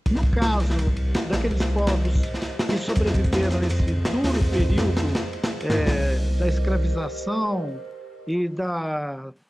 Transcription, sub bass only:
X:1
M:4/4
L:1/16
Q:"Swing 16ths" 1/4=165
K:Cm
V:1 name="Sub bass" clef=bass
C,,8 C,,4 z2 B,,,2 | C,,8 z8 | F,,8 F,,4 z2 E,,2 | F,,8 z6 A,, E,, |
C,,12 z4 | z16 |]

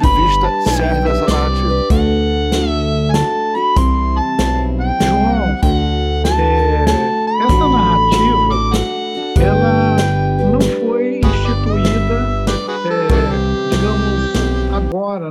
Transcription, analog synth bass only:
X:1
M:3/4
L:1/8
Q:"Swing" 1/4=96
K:G
V:1 name="Analog synth bass" clef=bass
G,,,2 B,,,2 C,,2 | D,,6 | C,,2 B,,,2 C,,2 | D,,6 |
A,,,6 | G,,,6 | G,,,6 | C,,2 C,,2 B,,,2 |]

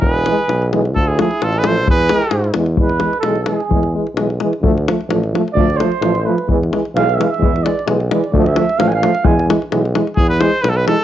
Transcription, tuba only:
X:1
M:2/4
L:1/8
Q:"Swing 16ths" 1/4=130
K:none
V:1 name="Tuba" clef=bass
E,,,2 B,,,2 | D,,2 A,,,2 | E,,2 ^G,, E,, | E,,2 B,,,2 |
E,,2 B,,,2 | D,,2 A,,,2 | D,,2 A,,,2 | E,,2 B,,,2 |
E,,2 B,,,2 | D,,2 A,,,2 | E,,2 B,,,2 | E,,2 B,,,2 |]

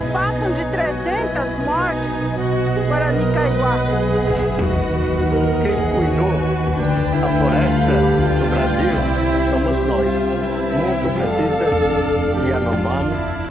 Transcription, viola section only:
X:1
M:3/4
L:1/8
Q:1/4=81
K:B
V:1 name="Viola section"
D2 F E D2 | F G A B G2 | F2 A G F2 | [K:C] D E F G F2 |
E2 G F E2 | A3 G F E |]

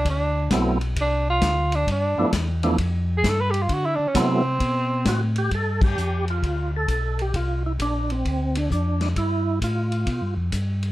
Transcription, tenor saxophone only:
X:1
M:4/4
L:1/16
Q:"Swing" 1/4=132
K:Gmix
V:1 name="Tenor saxophone"
D4 z4 D2 F4 D2 | D4 z6 z _A =A B G F | ^F E D ^C =C8- C3 z | z16 |
z16 | z16 |]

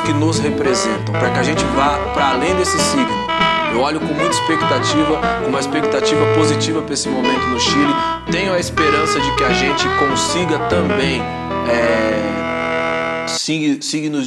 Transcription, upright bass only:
X:1
M:4/4
L:1/8
Q:"Swing" 1/4=197
K:Bdor
V:1 name="Upright bass" clef=bass
A,,,2 F,,,2 G,,,2 A,,,2 | ^A,,,2 =C,,2 ^C,,2 ^D,,2 | E,,4 B,,,4 | E,,4 G,,,2 A,,,2 |
B,,,4 F,,,4 | A,,,4 E,,,4 | E,,,4 B,,,4 | E,,,4 B,,,4 |
E,,,2 G,,,2 B,,,2 F,,2 | E,,8- | E,,8 |]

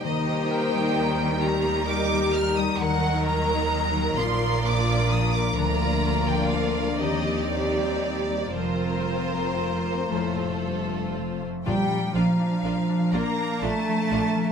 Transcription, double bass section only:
X:1
M:6/8
L:1/8
Q:3/8=42
K:Bb
V:1 name="Double bass section" clef=bass
E,,6 | E,,3 B,,,3 | D,,3 E,,3 | F,,,3 F,,,3 |
B,,, B,,, B,,, B,,, B,,, B,,, |]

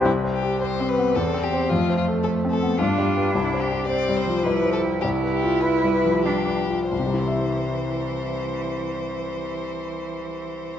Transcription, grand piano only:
X:1
M:3/4
L:1/8
Q:1/4=103
K:C
V:1 name="Grand piano"
(3C,, c G (3c C B, (3E,, C [Gc] | (3F,, c A (3c C B, (3G,, G, [GB] | (3C,, c G (3c G, F, (3G, c G | (3C,, B F (3B G, F, (3G, B F |
[C,,C,G,Ece]6- | [C,,C,G,Ece]6 |]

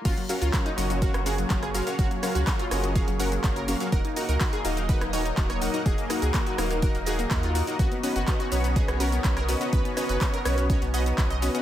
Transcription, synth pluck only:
X:1
M:4/4
L:1/16
Q:1/4=124
K:F#
V:1 name="Synth pluck"
E F, F, E F, D F, F, F F, G F, F, G F, F, | F F, F, F F, E F, F, G F, A F, F, A F, F, | A D D A D G D D B D c D D c D D | G A, A, G A, F A, A, A A, G A, A, E A, A, |
F B, B, F B, F B, B, G B, A B, B, A B, B, | B B, B, B B, A B, B, c B, d B, B, d B, B, |]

